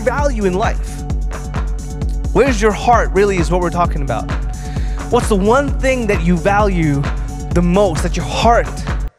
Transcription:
0.00 9.08 C#4 medium
0.00 9.08 A4 medium
0.00 9.08 F#5 medium
0.07 0.18 F#1 medium
0.07 closed hi-hat medium
0.18 kick loud
0.18 closed hi-hat medium
0.30 0.41 F#1 medium
0.30 closed hi-hat medium
0.41 0.52 F#1 loud
0.41 open hi-hat loud
0.53 0.64 F#1 medium
0.53 closed hi-hat medium
0.64 kick loud
0.64 clap loud
0.64 closed hi-hat medium
0.76 0.86 F#1 medium
0.76 closed hi-hat medium
0.87 0.98 F#1 loud
0.87 open hi-hat loud
0.99 1.10 F#1 medium
0.99 closed hi-hat medium
1.10 kick loud
1.10 closed hi-hat medium
1.21 1.32 F#1 medium
1.21 closed hi-hat medium
1.33 1.44 F#1 loud
1.33 clap medium
1.33 open hi-hat loud
1.44 1.56 F#1 medium
1.44 closed hi-hat medium
1.56 kick loud
1.56 clap loud
1.56 closed hi-hat medium
1.67 1.78 F#1 medium
1.67 closed hi-hat medium
1.79 1.90 F#1 loud
1.79 open hi-hat loud
1.90 2.01 F#1 medium
1.90 closed hi-hat medium
2.02 kick loud
2.02 closed hi-hat medium
2.13 2.24 F#1 medium
2.13 closed hi-hat medium
2.24 2.35 F#1 loud
2.24 kick medium
2.24 open hi-hat loud
2.36 2.47 F#1 medium
2.36 closed hi-hat medium
2.47 kick loud
2.47 clap loud
2.47 closed hi-hat medium
2.59 2.70 F#1 medium
2.59 closed hi-hat medium
2.70 2.81 F#1 loud
2.70 open hi-hat loud
2.82 2.93 F#1 medium
2.82 closed hi-hat soft
2.93 kick loud
2.93 closed hi-hat medium
3.05 3.15 F#1 medium
3.05 closed hi-hat soft
3.16 3.27 F#1 loud
3.16 open hi-hat loud
3.28 3.39 F#1 medium
3.28 closed hi-hat medium
3.39 kick loud
3.39 clap loud
3.39 closed hi-hat medium
3.50 3.61 F#1 medium
3.50 closed hi-hat medium
3.62 3.73 F#1 loud
3.62 open hi-hat loud
3.73 3.85 F#1 medium
3.73 closed hi-hat soft
3.85 kick loud
3.85 closed hi-hat medium
3.96 4.07 F#1 medium
3.96 closed hi-hat soft
4.08 4.19 F#1 loud
4.08 open hi-hat loud
4.08 mid tom medium
4.19 4.30 F#1 medium
4.19 closed hi-hat medium
4.31 kick loud
4.31 clap loud
4.31 closed hi-hat medium
4.42 4.53 F#1 medium
4.42 closed hi-hat soft
4.42 mid tom medium
4.53 4.64 F#1 medium
4.53 open hi-hat loud
4.65 4.76 F#1 medium
4.65 closed hi-hat medium
4.76 kick loud
4.76 closed hi-hat medium
4.76 mid tom medium
4.88 4.99 F#1 medium
4.88 closed hi-hat soft
4.99 5.10 F#1 loud
4.99 clap medium
4.99 open hi-hat loud
5.11 5.22 F#1 medium
5.11 closed hi-hat medium
5.11 mid tom medium
5.22 kick loud
5.22 clap loud
5.22 closed hi-hat medium
5.34 5.44 F#1 medium
5.34 closed hi-hat medium
5.45 5.56 F#1 loud
5.45 open hi-hat loud
5.45 mid tom medium
5.57 5.68 F#1 medium
5.57 closed hi-hat medium
5.68 kick loud
5.68 closed hi-hat medium
5.79 5.90 F#1 medium
5.79 closed hi-hat soft
5.79 mid tom medium
5.91 6.02 F#1 loud
5.91 open hi-hat loud
6.02 6.14 F#1 medium
6.02 closed hi-hat medium
6.14 kick loud
6.14 clap loud
6.14 closed hi-hat medium
6.14 mid tom medium
6.25 6.36 F#1 medium
6.25 closed hi-hat soft
6.37 6.48 F#1 medium
6.37 open hi-hat loud
6.48 6.59 F#1 medium
6.48 closed hi-hat medium
6.48 mid tom medium
6.60 kick loud
6.60 closed hi-hat medium
6.71 6.82 F#1 medium
6.71 closed hi-hat soft
6.82 6.93 F#1 loud
6.82 open hi-hat loud
6.82 mid tom medium
6.94 7.05 F#1 medium
6.94 closed hi-hat medium
7.05 kick loud
7.05 clap loud
7.05 closed hi-hat medium
7.17 7.28 F#1 medium
7.17 closed hi-hat medium
7.17 mid tom medium
7.28 7.39 F#1 loud
7.28 open hi-hat loud
7.40 7.51 F#1 medium
7.40 closed hi-hat soft
7.51 kick loud
7.51 closed hi-hat medium
7.51 mid tom medium
7.63 7.74 F#1 medium
7.63 closed hi-hat medium
7.74 7.85 F#1 loud
7.74 open hi-hat loud
7.86 7.97 F#1 medium
7.86 closed hi-hat medium
7.86 mid tom medium
7.97 kick loud
7.97 clap loud
7.97 closed hi-hat medium
8.08 8.19 F#1 medium
8.08 closed hi-hat soft
8.20 8.31 F#1 loud
8.20 open hi-hat loud
8.20 mid tom medium
8.31 8.43 F#1 medium
8.31 closed hi-hat medium
8.43 kick loud
8.43 closed hi-hat medium
8.54 8.65 F#1 medium
8.54 closed hi-hat medium
8.54 mid tom medium
8.66 8.77 F#1 loud
8.66 clap medium
8.66 open hi-hat loud
8.77 8.88 F#1 medium
8.77 closed hi-hat medium
8.89 kick loud
8.89 clap loud
8.89 closed hi-hat medium
8.89 mid tom medium
9.00 9.08 F#1 medium
9.00 closed hi-hat medium

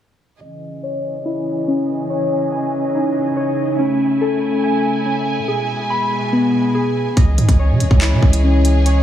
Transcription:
0.41 5.44 C#3 medium
0.41 3.75 E3 medium
0.41 3.75 G#4 medium
0.41 3.75 D#5 medium
0.41 2.94 D#5 medium
0.83 2.09 C#5 medium
1.25 3.79 E4 loud
1.68 3.78 C#4 medium
2.10 3.35 C#5 medium
2.52 3.79 G#5 medium
2.95 3.79 D#4 medium
3.37 3.79 C#5 medium
3.79 5.46 A3 medium
3.79 5.04 C#4 medium
3.79 7.14 E4 medium
3.79 7.14 G#5 medium
4.21 5.48 A4 medium
4.63 5.48 G#5 medium
5.06 5.48 C#4 medium
5.48 7.15 B2 medium
5.48 7.15 G#3 medium
5.48 6.74 G#4 medium
5.90 7.17 B5 loud
6.32 7.17 B3 loud
6.75 7.17 G#4 medium
7.17 7.37 C#2 loud
7.17 9.02 E3 medium
7.17 9.02 G#3 medium
7.17 9.02 C#4 medium
7.17 9.02 G#4 medium
7.17 9.02 D#5 loud
7.17 kick loud
7.17 closed hi-hat medium
7.38 7.48 G#2 loud
7.38 closed hi-hat medium
7.49 7.71 C#2 loud
7.49 kick loud
7.49 closed hi-hat medium
7.59 8.85 C#5 medium
7.70 7.82 C#3 loud
7.80 7.90 C#2 loud
7.80 closed hi-hat medium
7.91 8.13 C#2 loud
7.91 kick loud
8.01 9.02 E4 loud
8.01 clap loud
8.01 closed hi-hat medium
8.12 8.22 C#3 loud
8.23 9.02 C#2 loud
8.23 kick medium
8.33 closed hi-hat medium
8.44 9.02 C#4 medium
8.65 closed hi-hat medium
8.86 9.02 C#5 loud
8.86 closed hi-hat medium

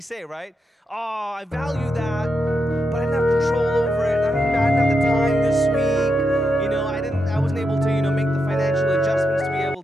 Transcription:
1.51 4.38 D#2 soft
1.75 4.37 A#2 soft
1.98 2.69 D#4 soft
2.23 2.93 A#4 soft
2.47 3.18 F#4 soft
2.70 3.41 D#4 soft
2.94 3.88 A#4 soft
2.94 5.02 A#4 soft
3.19 3.62 F#4 soft
3.42 4.79 D#4 soft
3.63 4.08 F#4 soft
3.86 4.26 G#4 soft
3.86 4.33 D#5 soft
4.09 4.37 F#4 soft
4.33 7.15 C#2 soft
4.33 5.29 F5 medium
4.57 7.15 G#2 soft
4.80 5.48 D#4 soft
5.04 5.71 A#4 soft
5.27 5.95 F4 soft
5.27 5.76 D#5 soft
5.50 6.17 D#4 soft
5.72 7.14 A#4 soft
5.72 7.12 C#5 soft
5.96 6.41 F4 soft
6.19 7.15 D#4 soft
6.42 6.87 F4 soft
6.64 7.04 F#4 soft
6.88 7.15 F4 soft
7.11 9.74 F#2 soft
7.35 9.74 C#3 soft
7.57 8.25 E4 soft
7.81 8.49 A4 soft
8.04 8.72 F#4 soft
8.26 8.93 E4 soft
8.50 9.74 A4 soft
8.50 9.42 C#5 soft
8.73 9.15 F#4 soft
8.94 9.74 E4 soft
9.17 9.62 F#4 soft
9.39 9.74 G#4 soft
9.39 9.74 F#5 medium
9.63 9.74 F#4 soft

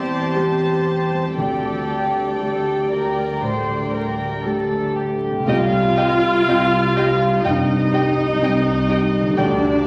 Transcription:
0.00 1.33 E2 soft
0.00 0.96 E3 soft
0.00 1.41 E3 soft
0.00 0.35 G3 soft
0.00 1.11 G3 soft
0.00 0.35 C4 soft
0.00 0.86 C4 soft
0.00 0.36 G4 soft
0.00 1.33 G4 soft
0.00 0.35 C5 soft
0.00 1.32 C5 soft
0.00 0.35 D5 soft
0.00 1.37 A5 medium
0.10 0.60 G4 soft
0.35 1.33 G3 soft
0.35 1.33 C4 soft
0.35 1.33 G4 soft
0.35 1.37 C5 soft
0.35 1.42 C5 soft
0.61 2.13 G4 soft
0.87 1.42 C4 soft
1.12 1.62 G3 soft
1.37 5.23 D2 soft
1.37 2.36 D2 soft
1.37 3.40 D3 soft
1.37 2.24 G4 soft
1.37 2.25 A4 soft
1.37 4.93 D5 soft
1.37 4.41 G5 soft
1.64 3.14 G3 soft
2.14 2.63 G4 soft
2.38 3.38 G3 soft
2.38 3.38 G4 soft
2.38 2.86 A4 soft
2.38 5.51 A5 soft
2.64 4.17 G4 soft
2.90 3.42 A#4 soft
3.15 3.92 G3 soft
3.42 5.07 A2 soft
3.42 5.51 D3 soft
3.42 3.93 C5 soft
3.92 5.21 G3 soft
3.92 4.44 A#4 soft
4.18 4.69 G4 soft
4.44 5.44 G3 soft
4.44 5.44 A3 soft
4.44 5.44 G4 soft
4.44 4.96 A4 soft
4.44 5.51 A4 soft
4.70 5.42 G4 soft
4.95 5.51 A3 soft
4.95 5.47 G4 soft
5.22 5.33 G3 soft
5.29 9.19 C3 soft
5.34 9.24 G3 soft
5.39 9.29 C4 soft
5.43 9.32 G4 soft
5.47 6.36 C2 medium
5.47 7.41 C2 soft
5.47 6.36 C2 medium
5.47 7.41 F4 loud
5.47 5.56 D#5 medium
5.47 7.41 F5 medium
5.47 5.56 G5 soft
5.97 6.77 G4 soft
5.97 6.05 D#5 soft
5.97 6.05 G5 soft
6.47 7.34 C2 medium
6.47 7.26 C4 soft
6.47 6.56 D#5 soft
6.47 6.56 G5 soft
6.96 7.74 G4 soft
6.96 7.04 D#5 soft
6.96 7.04 G5 soft
7.45 8.30 C2 medium
7.45 8.22 G2 soft
7.45 9.38 D#4 medium
7.45 7.53 D#5 soft
7.45 9.38 D#5 medium
7.45 7.53 G5 soft
7.93 8.70 G4 soft
7.93 8.01 D#5 soft
7.93 8.02 G5 soft
8.41 9.26 C2 medium
8.41 9.27 C2 medium
8.41 9.18 C4 soft
8.41 8.50 D#5 soft
8.41 8.50 G5 soft
8.90 9.38 G4 soft
8.90 8.98 D#5 soft
8.90 8.98 G5 soft
9.20 9.86 D3 soft
9.25 9.86 G3 soft
9.29 9.86 A3 soft
9.34 9.86 D2 medium
9.34 9.86 D4 medium
9.34 9.86 G4 soft
9.34 9.45 D5 soft
9.34 9.45 G5 medium
9.38 9.86 D2 soft
9.38 9.86 D2 medium
9.38 9.86 D5 medium

